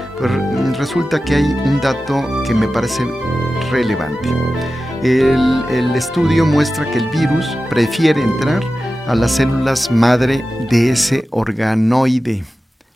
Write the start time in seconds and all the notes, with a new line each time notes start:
Already playing: A4 E5
0.14 F4 F5
0.22 G1 G2 G4 G5
0.55 B3 E4 F4 E5
0.81 D4 D5
0.89 B3 F4 G4 B4 B5
1.14 G4 G5
1.22 C2 A4 A5
1.56 G3 E4 E5
1.72 B4 B5
1.89 G3 E4 A4 C5 A5
2.06 G4 G5
2.21 C2 G4 D5 D6
2.54 G3 E4 A4 C5 C6
2.80 B4 B5
2.88 G3 E4 G4 C5 C6
3.05 D5 D6
3.21 E1 E2 C5 C6
3.54 G3 E4 A4
3.70 B4 B5
3.87 G3 E4 A4 A5
4.13 B4 B5
4.21 E1 E2 G4 C5 C6
4.54 G3 E4 A4 C5 A5
4.79 G4 G5
4.88 G3 E4 B4
5.20 F1 F2 F4 A4 F5
5.51 A3 D4 C5
5.68 A4 A5
5.86 A3 D4 G4 G5
6.01 F4 F5
6.18 G1 G2 B4 B5
6.51 B3 F4 A4 E5 A5
6.85 B3 F4 D5
7.16 C2 C3 G4 E5 G5
7.49 G3 E4 C5
7.66 B4 B5
7.82 G3 E4 A4 A5
7.99 G4 G5
8.14 B1 B2 G4 C5 C6
8.47 G3 F4 G4 B4 B5
8.81 G3 F4 G4 D5 G5
9.06 D4 D5
9.14 C2 C3 E4 C5 E5
9.48 G3 E4 G4
9.66 G4 G5
9.83 G3 E4 F4 G4 D5 F5
9.99 E4 E5
10.16 A1 A2 A4 C5 A5
10.50 C4 E4 A4 C5
10.68 F4 F5
10.86 G1 G2 B3 D4 E4 B4 E5
11.13 D4 D5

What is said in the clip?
Pues resulta que hay un dato que me parece relevante. El, el, estudio muestra que el virus prefiere entrar a las células madre de ese organoide.